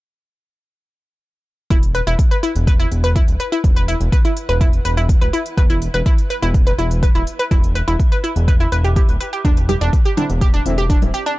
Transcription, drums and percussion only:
1.70 kick, closed hi-hat
1.83 closed hi-hat
1.95 closed hi-hat
2.07 closed hi-hat
2.19 kick, closed hi-hat
2.31 closed hi-hat
2.43 closed hi-hat
2.56 closed hi-hat
2.67 kick, closed hi-hat
2.80 closed hi-hat
2.92 closed hi-hat
3.04 closed hi-hat
3.16 kick, closed hi-hat
3.28 closed hi-hat
3.40 closed hi-hat
3.52 closed hi-hat
3.64 kick, closed hi-hat
3.77 closed hi-hat
3.88 closed hi-hat
4.01 closed hi-hat
4.12 kick, closed hi-hat
4.25 closed hi-hat
4.37 closed hi-hat
4.49 closed hi-hat
4.61 kick, closed hi-hat
4.73 closed hi-hat
4.85 closed hi-hat
4.97 closed hi-hat
5.09 kick, closed hi-hat
5.22 closed hi-hat
5.33 closed hi-hat
5.46 closed hi-hat
5.58 kick, closed hi-hat
5.70 closed hi-hat
5.82 closed hi-hat
5.94 closed hi-hat
6.06 kick, closed hi-hat
6.18 closed hi-hat
6.30 closed hi-hat
6.43 closed hi-hat
6.54 kick, closed hi-hat
6.67 closed hi-hat
6.79 closed hi-hat
6.91 closed hi-hat
7.03 kick, closed hi-hat
7.15 closed hi-hat
7.27 closed hi-hat
7.39 closed hi-hat
7.51 kick, closed hi-hat
7.64 closed hi-hat
7.75 closed hi-hat
7.88 closed hi-hat
7.99 kick, closed hi-hat
8.12 closed hi-hat
8.24 closed hi-hat
8.36 closed hi-hat
8.48 kick, closed hi-hat
8.60 closed hi-hat
8.72 closed hi-hat
8.84 closed hi-hat
8.96 kick, closed hi-hat
9.09 closed hi-hat
9.21 closed hi-hat
9.33 closed hi-hat
9.45 kick, closed hi-hat
9.57 closed hi-hat
9.69 closed hi-hat, low conga
9.81 closed hi-hat
9.93 kick, closed hi-hat
10.05 closed hi-hat
10.17 closed hi-hat, low conga
10.30 closed hi-hat
10.41 kick, closed hi-hat
10.54 closed hi-hat
10.66 closed hi-hat
10.78 closed hi-hat
10.90 kick, closed hi-hat
11.02 closed hi-hat, low conga
11.14 closed hi-hat
11.26 closed hi-hat

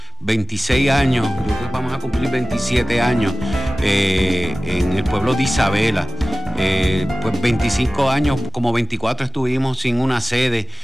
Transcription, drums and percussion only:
0.72 kick, crash
0.87 snare, closed hi-hat
0.98 kick, closed hi-hat
1.12 closed hi-hat
1.23 snare
1.37 closed hi-hat
1.49 kick, open hi-hat
1.62 closed hi-hat
1.74 closed hi-hat
1.88 snare, closed hi-hat
2.00 closed hi-hat
2.13 kick, snare, closed hi-hat
2.25 snare
2.39 snare, closed hi-hat
2.50 closed hi-hat
2.64 closed hi-hat
2.76 kick, closed hi-hat
2.90 snare, closed hi-hat
3.02 closed hi-hat
3.15 closed hi-hat
3.27 snare
3.41 closed hi-hat
3.53 kick, open hi-hat
3.67 kick, closed hi-hat
3.78 kick, closed hi-hat
3.92 closed hi-hat
4.04 closed hi-hat
4.18 kick, snare, closed hi-hat
4.30 snare
4.43 snare, closed hi-hat
4.55 closed hi-hat
4.68 closed hi-hat
4.80 kick, closed hi-hat
4.94 snare, closed hi-hat
5.06 kick, closed hi-hat
5.20 closed hi-hat
5.31 snare
5.45 closed hi-hat
5.56 kick, open hi-hat
5.70 closed hi-hat
5.81 closed hi-hat
5.96 closed hi-hat
6.08 closed hi-hat
6.21 kick, snare, closed hi-hat
6.32 snare
6.45 snare, closed hi-hat
6.58 closed hi-hat
6.71 closed hi-hat
6.83 kick, closed hi-hat
6.97 snare, closed hi-hat
7.09 closed hi-hat
7.23 closed hi-hat
7.34 snare
7.48 closed hi-hat
7.59 kick, open hi-hat
7.73 kick, closed hi-hat
7.85 kick, closed hi-hat
7.99 closed hi-hat
8.11 closed hi-hat
8.24 kick, snare, closed hi-hat
8.36 snare

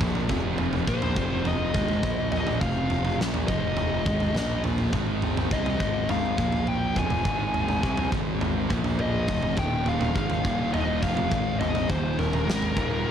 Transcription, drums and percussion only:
0.01 kick, floor tom
0.15 floor tom, mid tom
0.29 kick, floor tom
0.58 floor tom
0.73 floor tom
0.88 kick
1.02 floor tom
1.16 kick
1.45 floor tom
1.74 kick, floor tom
1.88 floor tom
2.03 kick, mid tom
2.32 floor tom
2.47 floor tom, mid tom
2.61 kick, floor tom
2.90 floor tom
3.05 floor tom
3.21 snare
3.34 floor tom
3.48 kick, mid tom
3.77 floor tom
4.06 kick, floor tom
4.20 floor tom
4.35 snare, mid tom
4.64 floor tom
4.78 floor tom, mid tom
4.93 kick, floor tom
5.22 floor tom
5.37 floor tom
5.51 kick
5.66 floor tom
5.80 kick
6.09 floor tom
6.38 kick, floor tom
6.52 floor tom
6.67 mid tom
6.96 kick, floor tom
7.10 floor tom, mid tom
7.25 kick, floor tom
7.54 floor tom
7.68 floor tom
7.83 kick
7.97 floor tom
8.12 kick
8.41 floor tom
8.70 kick, floor tom
8.84 floor tom
8.99 mid tom
9.28 kick, floor tom
9.43 floor tom, mid tom
9.57 kick, floor tom
9.86 floor tom
10.01 floor tom
10.16 kick
10.30 floor tom
10.45 kick
10.74 floor tom
11.02 kick, floor tom
11.17 floor tom
11.31 kick, mid tom
11.61 floor tom
11.75 floor tom, mid tom
11.90 kick, floor tom
12.19 floor tom
12.33 floor tom
12.50 snare
12.62 floor tom
12.77 kick, mid tom

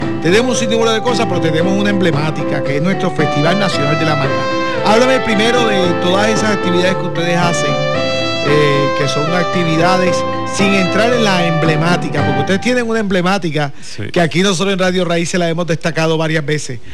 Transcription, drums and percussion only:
0.01 cowbell, high conga, claves, maracas
0.28 cowbell, high conga, maracas
0.54 cowbell, high conga, maracas
0.81 high conga, maracas
1.07 cowbell, high conga, claves, maracas
1.33 cowbell, high conga, maracas
1.60 cowbell, high conga, maracas
1.87 high conga, claves, maracas
2.13 cowbell, high conga, maracas
2.39 cowbell, high conga, maracas
2.66 cowbell, high conga, maracas
2.92 high bongo, high conga, claves, maracas
3.18 cowbell, low bongo, high conga, maracas
3.45 cowbell, low bongo, high conga, maracas
3.72 cowbell, high conga, claves, maracas
3.98 high conga, maracas
4.24 cowbell, high conga, claves, maracas
4.51 cowbell, high conga, maracas
4.77 cowbell, high conga, maracas
5.04 high conga, maracas
5.30 cowbell, high conga, claves, maracas
5.56 cowbell, high conga, maracas
5.83 cowbell, high conga, maracas
6.10 high conga, claves, maracas
6.36 cowbell, high conga, maracas
6.62 cowbell, high conga, maracas
6.89 cowbell, high conga, maracas
7.15 high conga, claves, maracas
7.42 cowbell, high conga, maracas
7.68 cowbell, high conga, maracas
7.94 cowbell, claves, maracas
8.21 high conga, maracas
8.47 cowbell, high conga, claves, maracas
8.74 cowbell, high conga, maracas
9.00 cowbell, high conga, maracas
9.27 high conga, maracas
9.53 cowbell, high conga, claves, maracas
9.80 cowbell, high conga, maracas
10.06 cowbell, high conga, maracas
10.33 high conga, claves, maracas
10.59 cowbell, high conga, maracas
10.86 cowbell, high conga, maracas
11.12 cowbell, high conga, maracas
11.38 high conga, claves, maracas
11.65 cowbell, high bongo, high conga, maracas
11.91 cowbell, low bongo, high conga, maracas
12.17 low bongo, low conga, claves, maracas

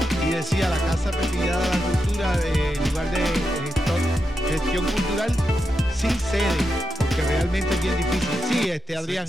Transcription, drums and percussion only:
0.01 snare
0.11 snare, closed hi-hat
0.32 closed hi-hat
0.42 closed hi-hat
0.47 closed hi-hat
0.52 closed hi-hat
0.62 snare
0.72 closed hi-hat, open hi-hat
0.79 closed hi-hat
0.92 kick, closed hi-hat
1.13 closed hi-hat
1.23 snare, closed hi-hat
1.28 closed hi-hat
1.33 closed hi-hat
1.53 closed hi-hat
1.64 snare
1.73 snare, closed hi-hat
1.94 closed hi-hat
2.04 kick, closed hi-hat
2.09 closed hi-hat
2.14 closed hi-hat
2.34 kick, closed hi-hat, open hi-hat
2.41 closed hi-hat
2.54 kick, closed hi-hat
2.75 closed hi-hat
2.85 kick, snare, closed hi-hat
2.90 closed hi-hat
2.95 closed hi-hat
3.15 closed hi-hat
3.26 snare
3.36 snare, closed hi-hat
3.56 closed hi-hat
3.66 closed hi-hat
3.71 closed hi-hat
3.76 closed hi-hat
3.86 snare
3.96 closed hi-hat, open hi-hat
4.03 closed hi-hat
4.17 kick, closed hi-hat
4.37 closed hi-hat
4.47 closed hi-hat
4.52 closed hi-hat
4.57 closed hi-hat
4.78 closed hi-hat
4.88 snare
4.98 snare, closed hi-hat
5.18 closed hi-hat
5.28 kick, closed hi-hat
5.33 closed hi-hat
5.38 closed hi-hat
5.59 kick, closed hi-hat, open hi-hat
5.65 closed hi-hat
5.79 kick, closed hi-hat
5.99 closed hi-hat
6.09 kick, snare, closed hi-hat
6.14 closed hi-hat
6.19 closed hi-hat
6.40 closed hi-hat
6.50 snare
6.60 snare, closed hi-hat
6.80 closed hi-hat
6.91 closed hi-hat
6.96 closed hi-hat
7.00 closed hi-hat
7.11 snare
7.21 closed hi-hat, open hi-hat
7.27 closed hi-hat
7.41 kick, closed hi-hat
7.61 closed hi-hat
7.72 snare, closed hi-hat
7.77 closed hi-hat
7.82 closed hi-hat
8.02 closed hi-hat
8.12 snare
8.22 snare, closed hi-hat
8.32 snare
8.42 closed hi-hat
8.53 snare, closed hi-hat
8.58 closed hi-hat

